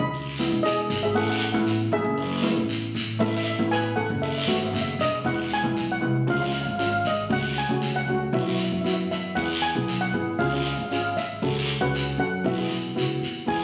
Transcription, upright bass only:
0.00 0.47 C#2 medium
0.52 0.86 E1 medium
0.90 1.16 G#1 medium
1.16 1.51 A1 loud
1.54 1.89 A1 medium
1.92 2.04 A1 medium
2.05 2.52 F#1 medium
2.56 2.91 A1 medium
2.94 3.22 A2 medium
3.21 3.55 A1 loud
3.59 3.93 A1 medium
3.97 4.09 A1 medium
4.10 4.45 F#1 medium
4.48 4.71 G#1 medium
4.73 4.97 F#1 medium
4.99 5.23 E1 medium
5.24 5.60 E1 medium
5.64 5.98 B1 medium
6.02 6.26 C2 medium
6.27 6.63 C#2 medium
6.66 7.01 G#1 medium
7.05 7.28 G#1 medium
7.30 7.66 C#2 medium
7.69 8.04 C#2 medium
8.06 8.30 C#2 medium
8.33 8.68 B1 medium
8.72 9.07 F#2 medium
9.11 9.34 F#2 medium
9.36 9.71 E2 medium
9.75 10.10 B1 loud
10.13 10.37 G#2 medium
10.39 10.74 C#2 medium
10.78 11.13 G#1 medium
11.16 11.40 G#1 medium
11.42 11.77 C#2 medium
11.81 12.16 C#2 medium
12.18 12.42 F#2 medium
12.44 12.68 B1 medium
12.71 12.94 B1 medium
12.97 13.20 C#2 medium
13.22 13.45 D#2 medium
13.48 13.64 E2 medium

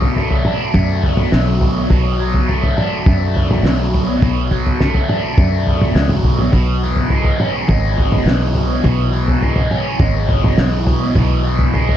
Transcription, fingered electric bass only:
0.00 0.71 B1 medium
0.75 1.29 F#2 medium
1.33 1.87 B1 loud
1.91 3.02 B1 medium
3.06 3.60 F#2 medium
3.63 4.17 B1 loud
4.22 5.33 B1 loud
5.37 5.91 F#2 medium
5.95 6.21 C#2 medium
6.23 6.50 B1 medium
6.54 7.65 B1 medium
7.69 8.22 G#1 medium
8.26 8.80 B1 loud
8.84 9.96 B1 medium
9.99 10.53 G#1 medium
10.58 11.12 B1 loud
11.15 11.97 B1 loud

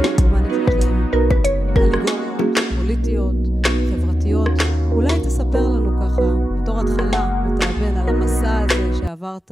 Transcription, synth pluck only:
0.67 0.76 B4 medium
1.13 1.24 A#4 medium
1.31 1.39 B4 medium
1.44 1.55 C#5 medium
1.76 1.87 A#4 medium
3.02 3.13 A#4 medium
3.65 3.85 B4 medium
4.92 5.03 A#4 medium
5.55 5.66 A#4 medium
6.18 6.37 B4 medium
7.13 7.59 F#5 medium
8.07 8.18 A#4 medium
8.71 8.90 B4 medium

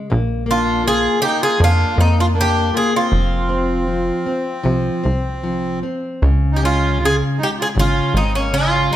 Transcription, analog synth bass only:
0.12 1.08 A#1 loud
1.60 1.85 F2 medium
1.98 2.72 F2 medium
3.12 4.11 F1 loud
4.65 4.90 C2 loud
5.05 5.82 C2 medium
6.22 7.23 C#2 loud
7.77 8.01 G#1 medium
8.14 8.89 G#1 medium

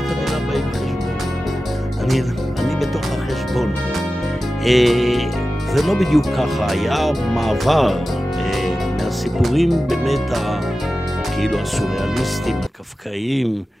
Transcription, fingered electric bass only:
0.00 0.20 C#2 loud
0.27 0.50 B1 loud
0.54 0.70 F1 medium
0.73 0.96 F#1 loud
0.99 1.16 F1 loud
1.19 1.42 F1 loud
1.46 1.62 F#1 loud
1.65 2.04 G#1 medium
2.11 2.34 A#1 loud
2.37 2.54 F#1 loud
2.57 2.79 G1 loud
2.83 3.00 G#1 loud
3.02 3.25 A#1 loud
3.30 3.46 C2 loud
3.49 3.88 C#2 medium
3.96 4.18 F2 loud
4.22 4.38 G1 loud
4.41 4.63 G#1 loud
4.68 4.84 C#2 loud
4.88 5.10 C2 loud
5.15 5.31 A#1 medium
5.34 5.72 G#1 loud
5.79 6.01 F#1 loud
6.05 6.22 C2 medium
6.25 6.47 C#2 loud
6.52 6.71 D#2 loud
6.71 6.93 F2 loud
6.98 7.14 D#2 medium
7.17 7.55 F1 loud
7.61 7.89 G#1 loud
7.89 8.05 F1 loud
8.08 8.30 F#1 loud
8.34 8.50 A#1 medium
8.53 8.75 C2 loud
8.79 8.95 G#1 medium
8.98 9.37 A#1 loud
9.44 9.83 C#2 loud
9.88 10.11 D#2 loud
10.16 10.33 C2 loud
10.36 10.74 A#1 loud
10.82 11.20 F1 loud
11.27 11.49 G#1 loud
11.54 11.70 G1 loud
11.72 11.95 G#1 loud
11.99 12.15 F1 loud
12.19 12.41 G#1 medium
12.45 12.61 C2 loud
12.63 12.67 G#1 loud

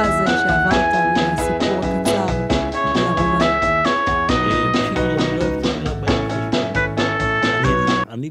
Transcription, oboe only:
0.00 0.28 E5 medium
0.27 0.72 F#5 medium
0.71 1.38 G#5 loud
2.75 2.94 C#5 medium
2.97 3.43 C#5 medium
3.41 3.87 E5 loud
3.85 4.30 C#5 loud
4.29 4.96 D#5 medium
6.76 6.86 B4 medium
6.98 7.66 A4 medium
7.64 8.04 C#5 loud

